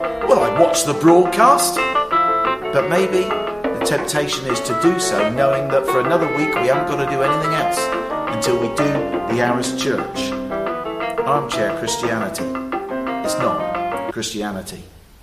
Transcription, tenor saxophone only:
0.06 0.40 A#3 medium
0.41 0.72 D4 medium
1.78 1.93 C4 loud
1.95 2.02 D4 medium
2.12 2.43 E4 loud
2.47 2.54 C4 loud
2.64 2.79 A3 medium
2.81 3.17 F#3 medium
3.15 3.48 A3 medium
4.53 4.71 C#4 loud
4.70 4.87 E4 medium
4.86 5.19 F#4 loud
5.20 5.27 D#4 medium
5.37 5.52 C#4 medium
5.88 6.06 F#4 loud
6.04 6.23 G4 medium
6.22 6.55 A4 loud
6.56 6.64 F4 medium
6.74 6.81 E4 medium
7.28 7.42 D4 loud
7.44 7.62 E4 medium
7.60 7.76 F4 loud
7.77 8.12 C4 loud
8.11 8.27 D4 medium
8.27 8.75 C#4 medium
8.80 8.98 D#4 medium
8.96 9.30 F4 medium
10.51 10.69 G3 medium
10.67 10.84 B3 loud
10.85 11.01 A3 medium
11.02 11.12 A#3 medium
13.08 13.27 A#3 medium
13.25 13.43 C4 medium
13.42 13.58 D4 medium
13.60 13.77 D#4 medium
13.76 13.92 F4 medium
13.93 14.11 C#4 medium

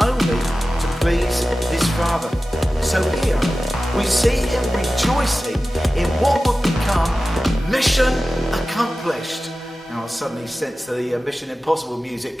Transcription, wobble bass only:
1.01 1.80 B1 loud
2.53 2.71 D#2 loud
2.73 3.12 D#2 medium
3.13 3.72 F#1 loud
3.94 4.22 B1 loud
4.24 5.03 B1 loud
5.75 5.94 D#2 loud
5.95 6.34 D#2 loud
7.36 7.44 C2 loud
7.46 7.57 E1 loud
7.86 8.63 E1 loud

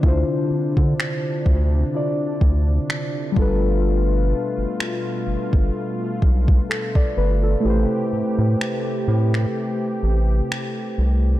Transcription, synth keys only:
0.00 1.87 D3 medium
0.00 1.89 D4 medium
0.00 1.90 E4 medium
0.06 1.91 F4 medium
0.06 1.92 C5 medium
1.92 3.35 D3 medium
1.92 3.33 D4 soft
1.92 3.37 E4 soft
1.92 3.35 F4 soft
1.96 3.38 D5 medium
3.32 7.11 G3 medium
3.32 7.12 D4 medium
3.37 7.13 F4 medium
3.37 6.67 A4 medium
3.42 6.68 B4 medium
6.70 6.94 A4 medium
6.96 7.16 D5 medium
7.18 7.42 B4 medium
7.43 7.88 A4 medium
7.60 11.40 A3 medium
7.60 11.40 E4 medium
7.65 11.40 G4 medium
7.65 11.40 B4 medium
7.70 11.40 C5 medium

